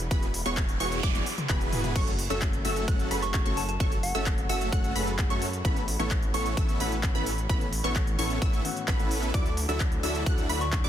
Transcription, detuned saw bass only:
0.11 E1
0.46 E1
0.80 E1
1.03 E1
1.49 E1
1.96 F#1
2.30 F#1
2.65 F#1
2.88 F#1
3.11 F#1
3.46 F#1
3.80 F#1
4.15 F#1
4.49 F#1
4.72 F#1
4.96 F#1
5.30 F#2
5.65 A1
5.99 A1
6.34 A1
6.57 A1
6.80 A1
7.15 A1
7.49 A1
7.84 A1
8.19 A1
8.42 A1
8.88 A1
9.34 D2
9.69 D2
10.03 D2
10.26 D2
10.49 D2
10.84 D2

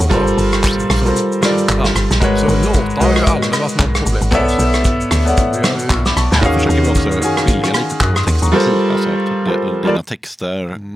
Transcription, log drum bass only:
0.00 D#2
0.11 G1
0.38 G1
0.90 A#1
1.69 G1
1.95 G1
2.11 A#1
2.22 G#1
2.48 G#1
3.01 B1
3.79 B1
4.06 G#1
4.21 G#1
4.32 B1
4.59 B1
5.11 D2
5.90 B1
6.17 B1
6.32 D2
6.43 D#2
6.69 D#2
7.22 F#2
8.01 F#2
8.27 D#2
8.42 D#2

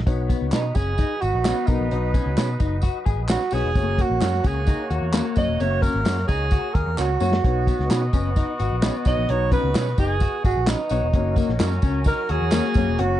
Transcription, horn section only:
0.98 F#3 D#4 B4
3.75 A#3 F#4 C#5
7.44 B3 F#4 D#5
11.13 F#3 C#4 A#4

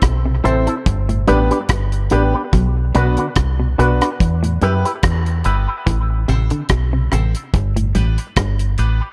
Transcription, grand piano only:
0.44 C4 E4 A4 C5
1.28 B3 D4 G4 B4
1.51 G4 B4
2.11 B3 D4 G4 B4
2.94 B3 D4 F#4 B4
3.78 B3 D4 F#4 B4
4.62 B3 E4 G4 B4
4.85 G4 B4
5.45 B3 E4 G4 B4
6.28 C4 E4 A4 C5
7.12 C4 E4 A4 C5
7.95 B3 D4 G4 B4
8.19 G4 B4
8.78 B3 D4 G4 B4

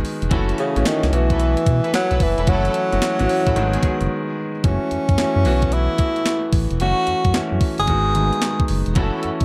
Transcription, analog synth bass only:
0.22 E1
0.31 F#1
0.76 A1
1.03 C#2
1.12 B1
1.67 B2
2.11 B1
2.20 F#1
2.38 E1
2.48 F#1
2.93 F#1
3.20 A1
3.47 A1
3.57 G#1
3.83 F#1
4.01 F#1
4.64 F#1
4.91 F#2
5.09 F#2
5.18 F#2
5.36 F#2
5.45 B1
6.53 A1
6.71 E1
6.80 F#1
7.07 F#2
7.25 F#2
7.34 F#2
7.52 F#2
7.79 F#1
7.88 G#1
8.70 F#1
8.87 E1
8.96 F#1
9.24 F#2
9.41 F#2

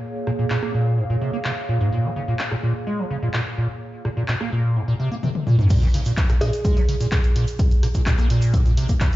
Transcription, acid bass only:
0.27 A#2
0.39 A#2
0.50 A#2
0.62 A#3
0.74 A#2
0.98 G#2
1.10 A#2
1.21 C3
1.33 A#3
1.45 C3
1.69 A#2
1.81 G#2
1.92 A#2
2.04 F3
2.16 C#3
2.28 A#2
2.52 A#2
2.63 A#2
2.87 G#3
2.99 F3
3.10 C#3
3.22 A#2
3.34 A#2
3.58 A#2
4.05 A#2
4.17 A#2
4.29 A#2
4.41 A#3
4.52 A#2
4.76 G#2
4.88 A#2
5.00 C3
5.12 A#3
5.23 C3
5.47 A#2
5.59 G#2
5.70 A#2
5.82 F3
5.94 C#3
6.06 A#2
6.29 A#2
6.41 A#2
6.65 G#3
6.77 F3
6.88 C#3
7.00 A#2
7.12 A#2
7.36 A#2
7.83 A#2
7.95 A#2
8.07 A#2
8.19 A#3
8.30 A#2
8.54 G#2
8.66 A#2
8.77 C3
8.89 A#3
9.01 C3

